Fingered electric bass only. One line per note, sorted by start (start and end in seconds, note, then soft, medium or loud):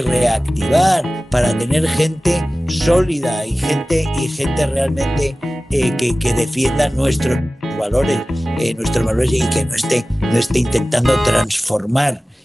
0.06 0.31 A1 loud
0.34 0.58 C#2 medium
0.61 0.86 E2 medium
1.31 1.42 G#1 medium
1.43 1.57 A2 medium
1.70 1.95 E2 medium
2.26 2.50 C#2 loud
2.53 2.77 E2 medium
2.80 3.05 G#1 medium
3.51 3.61 B1 medium
3.63 3.76 C#3 medium
3.91 4.15 G#1 medium
4.46 4.70 C#2 loud
4.73 4.97 E2 medium
5.01 5.25 G#1 medium
5.70 5.81 B1 medium
5.82 5.96 C#3 medium
6.10 6.35 G#1 medium
6.65 6.89 A1 loud
6.93 7.17 C#2 medium
7.20 7.45 E2 medium
7.91 8.02 G#1 medium
8.03 8.17 A2 medium
8.30 8.55 E2 medium
8.85 9.09 A1 loud
9.12 9.37 C#2 medium
9.40 9.64 E2 medium
10.10 10.21 G#1 medium
10.22 10.36 A2 medium
10.50 10.75 B1 medium
11.04 11.22 C#2 medium
11.21 11.44 G#1 medium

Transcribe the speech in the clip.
reactivar para tener gente sólida y gente, y gente realmente eh, que, defienda nuestros valores, eh, nuestros valores y que no esté, no esté intentando transformar